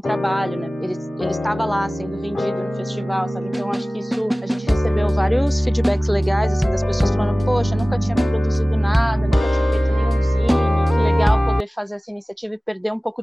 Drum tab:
CC |------------|------------|------------|------------|
HH |------------|------------|x-x-x-x-x-x-|x-x-x-x-x-x-|
SD |------------|------oo-ooo|------o-----|------o-----|
BD |------------|------------|o---------o-|o---------o-|

CC |x-----------|
HH |--x-x-x-x-x-|
SD |------o-----|
BD |o---------o-|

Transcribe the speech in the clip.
trabalho, né, ele, ele estava lá sendo vendido no festival, sabe, então acho que isso, a gente recebeu vários feedbacks legais, assim, das pessoas falando, poxa, nunca tinha produzido nada, nunca tinha feito nenhum zine, que legal poder fazer essa iniciativa e perder um pouco